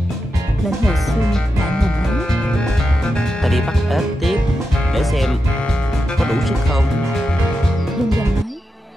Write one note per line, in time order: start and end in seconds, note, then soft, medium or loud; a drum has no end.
0.09 0.26 G3 medium
0.09 snare soft
0.09 closed hi-hat medium
0.09 high conga medium
0.09 claves medium
0.09 shekere soft
0.23 muted clean electric guitar stroke soft
0.23 high conga medium
0.33 0.50 F3 medium
0.33 0.49 G#3 medium
0.33 0.50 C#4 loud
0.33 0.50 F4 medium
0.33 0.50 A#4 loud
0.33 kick medium
0.33 closed hi-hat medium
0.33 shekere medium
0.47 0.57 G#1 medium
0.47 high conga medium
0.47 claves medium
0.58 0.70 C#3 medium
0.58 0.75 G3 medium
0.58 muted clean electric guitar stroke soft
0.58 open hi-hat medium
0.58 low conga medium
0.58 shekere soft
0.71 muted clean electric guitar stroke soft
0.71 muted fingered electric bass stroke soft
0.71 snare medium
0.71 closed hi-hat soft
0.82 1.04 A#1 loud
0.82 0.99 C#3 medium
0.82 0.98 G#3 medium
0.82 0.98 C#4 medium
0.82 0.98 F4 medium
0.82 0.99 C5 medium
0.82 kick loud
0.82 closed hi-hat medium
0.82 claves medium
0.82 shekere medium
0.87 1.12 D#3 loud
0.96 1.21 D#3 medium
0.96 1.21 G#3 medium
0.96 1.21 C#4 medium
0.96 1.22 F4 loud
0.96 kick medium
1.07 1.61 A#1 loud
1.07 1.33 C#3 medium
1.07 1.23 D#3 medium
1.07 muted clean electric guitar stroke soft
1.07 snare soft
1.07 closed hi-hat medium
1.07 high conga loud
1.07 shekere soft
1.20 1.31 C#4 soft
1.20 1.31 F4 soft
1.20 1.31 C5 medium
1.20 snare soft
1.20 closed hi-hat soft
1.20 low conga medium
1.31 1.45 D#3 medium
1.31 1.47 G#3 medium
1.31 muted clean electric guitar stroke soft
1.31 closed hi-hat medium
1.31 claves medium
1.31 shekere loud
1.45 1.70 D#3 medium
1.45 1.70 G#3 medium
1.45 1.71 C#4 medium
1.45 1.71 F4 medium
1.45 muted clean electric guitar stroke soft
1.45 closed hi-hat soft
1.56 1.72 C#3 medium
1.56 2.08 D#3 loud
1.56 1.69 G#3 medium
1.56 1.69 C#4 medium
1.56 1.69 F4 medium
1.56 1.68 C5 medium
1.56 kick medium
1.56 snare soft
1.56 closed hi-hat medium
1.56 low conga medium
1.56 shekere soft
1.69 muted clean electric guitar stroke soft
1.69 muted fingered electric bass stroke soft
1.69 high conga medium
1.69 claves medium
1.80 2.02 A#1 medium
1.80 1.96 F3 medium
1.80 kick medium
1.80 closed hi-hat medium
1.80 high conga medium
1.80 shekere medium
1.94 2.18 D#3 medium
1.94 2.19 G#3 medium
1.94 2.19 C#4 medium
1.94 2.19 F4 medium
1.94 muted clean electric guitar stroke soft
1.94 closed hi-hat soft
2.04 2.17 A#1 loud
2.04 2.57 F3 loud
2.04 2.21 G3 medium
2.04 closed hi-hat medium
2.04 high conga loud
2.04 claves medium
2.04 shekere soft
2.18 muted clean electric guitar stroke soft
2.18 snare soft
2.29 2.41 A#2 medium
2.29 2.45 F3 medium
2.29 2.44 G#3 medium
2.29 2.45 C#4 medium
2.29 2.45 F4 medium
2.29 2.45 C5 medium
2.29 kick medium
2.29 closed hi-hat medium
2.29 shekere loud
2.41 2.65 A#2 medium
2.41 2.68 D#3 medium
2.41 2.68 G#3 medium
2.41 closed hi-hat soft
2.41 high conga medium
2.41 claves medium
2.45 2.69 C#4 medium
2.45 2.68 F4 medium
2.53 2.70 G3 medium
2.53 2.78 G#3 loud
2.53 muted clean electric guitar stroke soft
2.53 closed hi-hat medium
2.53 low conga medium
2.53 shekere soft
2.66 2.78 G#1 medium
2.66 muted clean electric guitar stroke soft
2.66 snare medium
2.66 closed hi-hat soft
2.77 2.99 C#2 loud
2.77 2.94 C#3 loud
2.77 3.01 D#3 loud
2.77 2.93 G#3 medium
2.77 2.93 C#4 medium
2.77 2.94 F4 medium
2.77 2.94 A#4 medium
2.77 kick loud
2.77 closed hi-hat medium
2.77 claves medium
2.77 shekere loud
2.91 3.16 D#3 medium
2.91 3.16 G#3 medium
2.91 3.17 C#4 medium
2.91 3.17 F4 loud
2.91 kick medium
3.02 3.24 A#2 loud
3.02 3.19 D#3 medium
3.02 3.09 F3 loud
3.02 snare soft
3.02 closed hi-hat medium
3.02 high conga medium
3.02 shekere soft
3.15 4.09 G#3 loud
3.15 3.26 C#4 soft
3.15 3.26 F4 medium
3.15 snare soft
3.15 closed hi-hat soft
3.15 low conga medium
3.25 3.43 F3 medium
3.25 muted clean electric guitar stroke soft
3.25 closed hi-hat medium
3.25 claves medium
3.25 shekere medium
3.39 3.62 F2 medium
3.39 3.64 D#3 medium
3.39 3.65 G#3 medium
3.39 3.65 C#4 medium
3.39 3.65 G4 medium
3.39 muted clean electric guitar stroke soft
3.50 3.67 C#3 medium
3.50 3.64 G#3 medium
3.50 3.63 C#4 medium
3.50 3.62 F4 medium
3.50 3.62 A#4 medium
3.50 kick medium
3.50 closed hi-hat medium
3.50 low conga medium
3.50 shekere soft
3.63 muted clean electric guitar stroke soft
3.63 closed hi-hat soft
3.63 high conga medium
3.63 claves medium
3.74 3.96 F2 loud
3.74 3.91 F3 medium
3.74 3.97 G#3 loud
3.74 kick medium
3.74 snare soft
3.74 closed hi-hat medium
3.74 high conga medium
3.74 shekere medium
3.88 4.13 D#3 loud
3.88 4.13 G#3 medium
3.88 4.13 C#4 medium
3.88 4.13 F4 loud
3.88 muted clean electric guitar stroke medium
3.99 4.15 G3 medium
3.99 4.10 G#3 medium
3.99 snare soft
3.99 closed hi-hat medium
3.99 high conga loud
3.99 claves medium
3.99 shekere soft
4.12 muted clean electric guitar stroke medium
4.12 high conga medium
4.22 4.39 F3 medium
4.22 4.39 G#3 medium
4.22 4.59 A#3 loud
4.22 4.39 C#4 medium
4.22 4.39 F4 loud
4.22 4.39 A#4 medium
4.22 kick medium
4.22 closed hi-hat medium
4.22 shekere medium
4.37 4.47 G#1 medium
4.37 4.61 D#3 loud
4.37 4.61 G#3 medium
4.37 4.61 C#4 medium
4.37 4.62 G4 loud
4.37 high conga medium
4.37 claves medium
4.47 4.60 C#3 medium
4.47 4.63 G3 medium
4.47 muted clean electric guitar stroke soft
4.47 open hi-hat medium
4.47 high conga medium
4.47 low conga medium
4.47 shekere soft
4.60 muted clean electric guitar stroke soft
4.60 muted fingered electric bass stroke soft
4.60 snare medium
4.60 closed hi-hat soft
4.71 4.93 A#1 loud
4.71 4.87 C#3 loud
4.71 4.96 C#3 loud
4.71 4.87 G#3 medium
4.71 4.87 C#4 medium
4.71 4.88 F4 medium
4.71 4.88 C5 medium
4.71 kick medium
4.71 closed hi-hat medium
4.71 claves medium
4.71 shekere medium
4.85 5.10 D#3 medium
4.85 5.09 G#3 medium
4.85 5.10 C#4 medium
4.85 5.10 F4 loud
4.85 kick medium
4.96 5.51 A#1 loud
4.96 5.09 A#2 medium
4.96 5.12 D#3 medium
4.96 muted clean electric guitar stroke soft
4.96 snare soft
4.96 closed hi-hat medium
4.96 high conga loud
4.96 shekere soft
5.09 5.20 C#4 soft
5.09 5.19 F4 medium
5.09 5.20 C5 medium
5.09 snare soft
5.09 closed hi-hat soft
5.09 low conga medium
5.20 5.33 C#3 medium
5.20 5.36 F3 medium
5.20 muted clean electric guitar stroke soft
5.20 closed hi-hat medium
5.20 claves medium
5.20 shekere loud
5.33 5.58 D#3 medium
5.33 5.58 G#3 medium
5.33 5.58 C#4 medium
5.33 5.59 F4 medium
5.33 muted clean electric guitar stroke soft
5.33 closed hi-hat soft
5.44 5.60 C#3 medium
5.44 6.04 C#3 loud
5.44 5.58 G#3 medium
5.44 5.57 C#4 medium
5.44 5.57 F4 medium
5.44 5.57 C5 medium
5.44 kick medium
5.44 closed hi-hat medium
5.44 low conga medium
5.44 shekere soft
5.57 muted clean electric guitar stroke soft
5.57 high conga medium
5.57 claves medium
5.69 5.91 A#1 medium
5.69 5.85 F3 medium
5.69 kick medium
5.69 snare soft
5.69 closed hi-hat medium
5.69 shekere medium
5.82 6.07 D#3 medium
5.82 6.07 G#3 medium
5.82 6.08 C#4 medium
5.82 6.08 F4 medium
5.82 muted clean electric guitar stroke soft
5.82 closed hi-hat soft
5.93 6.05 A#1 loud
5.93 6.09 G3 medium
5.93 snare soft
5.93 closed hi-hat medium
5.93 high conga loud
5.93 claves medium
5.93 shekere soft
6.06 6.13 F3 loud
6.06 muted clean electric guitar stroke soft
6.06 snare soft
6.06 high conga medium
6.17 6.29 A#2 medium
6.17 6.45 D#3 loud
6.17 6.34 F3 medium
6.17 6.33 G#3 medium
6.17 6.33 C#4 medium
6.17 6.33 F4 medium
6.17 6.33 C5 medium
6.17 kick medium
6.17 closed hi-hat medium
6.17 shekere medium
6.30 6.52 A#2 medium
6.30 6.56 D#3 medium
6.30 6.56 G#3 medium
6.30 6.56 C#4 medium
6.30 6.57 F4 medium
6.30 closed hi-hat soft
6.30 high conga medium
6.30 claves medium
6.42 6.56 C#3 loud
6.42 6.58 G3 medium
6.42 muted clean electric guitar stroke soft
6.42 closed hi-hat soft
6.42 low conga medium
6.42 shekere soft
6.54 6.65 G#1 medium
6.54 8.33 C#3 loud
6.54 muted clean electric guitar stroke soft
6.54 snare medium
6.54 closed hi-hat soft
6.65 6.87 C#2 loud
6.65 6.81 C#3 loud
6.65 6.81 G#3 medium
6.65 6.82 C#4 medium
6.65 6.82 F4 medium
6.65 6.82 A#4 medium
6.65 kick loud
6.65 closed hi-hat medium
6.65 claves medium
6.65 shekere medium
6.79 7.04 D#3 medium
6.79 7.04 G#3 medium
6.79 7.05 C#4 medium
6.79 7.05 F4 loud
6.79 kick medium
6.79 snare soft
6.90 7.11 A#2 medium
6.90 7.06 D#3 medium
6.90 muted clean electric guitar stroke soft
6.90 closed hi-hat medium
6.90 high conga loud
6.90 shekere soft
7.03 7.13 C#4 soft
7.03 7.14 F4 medium
7.03 7.14 A#4 medium
7.03 snare soft
7.03 closed hi-hat soft
7.14 7.30 F3 medium
7.14 7.25 G#3 loud
7.14 muted clean electric guitar stroke soft
7.14 snare soft
7.14 closed hi-hat medium
7.14 claves medium
7.14 shekere medium
7.28 7.49 F2 medium
7.28 7.52 D#3 medium
7.28 7.53 G#3 medium
7.28 7.53 C#4 medium
7.28 7.53 F4 loud
7.28 muted clean electric guitar stroke medium
7.38 7.55 C#3 medium
7.38 7.52 G#3 loud
7.38 7.61 A#3 loud
7.38 7.51 C#4 medium
7.38 7.51 F4 medium
7.38 7.51 A#4 medium
7.38 kick medium
7.38 closed hi-hat medium
7.38 low conga medium
7.38 shekere soft
7.51 muted clean electric guitar stroke medium
7.51 snare soft
7.51 closed hi-hat soft
7.51 high conga medium
7.51 claves medium
7.62 7.84 F2 loud
7.62 7.79 F3 medium
7.62 7.74 A#3 loud
7.62 kick medium
7.62 snare soft
7.62 closed hi-hat medium
7.62 high conga medium
7.62 shekere medium
7.76 8.01 D#3 loud
7.76 8.02 G#3 medium
7.76 8.02 C#4 medium
7.76 8.02 F4 loud
7.76 muted clean electric guitar stroke medium
7.87 8.04 G3 medium
7.87 8.10 A#3 loud
7.87 closed hi-hat medium
7.87 high conga loud
7.87 claves medium
7.87 shekere soft
8.01 muted clean electric guitar stroke medium
8.01 high conga medium
8.11 8.28 F3 medium
8.11 8.43 G#3 medium
8.11 8.27 G#3 medium
8.11 8.27 C#4 medium
8.11 8.27 F4 medium
8.11 8.27 A#4 loud
8.11 kick medium
8.11 closed hi-hat medium
8.11 high conga loud
8.11 shekere medium
8.24 8.35 G#1 medium
8.24 8.43 D#3 loud
8.24 8.43 G#3 medium
8.24 8.43 C#4 medium
8.24 8.43 F4 loud
8.24 snare soft
8.24 low conga medium
8.24 claves medium
8.35 8.43 C#3 medium
8.35 8.43 G3 medium
8.35 muted clean electric guitar stroke soft
8.35 snare soft
8.35 open hi-hat medium
8.35 low conga loud
8.35 shekere soft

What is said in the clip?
Lệnh hồ sung ngại ngùng nói, ta đi bắt ếch tiếp, để xem có đủ sức không doanh doanh nói,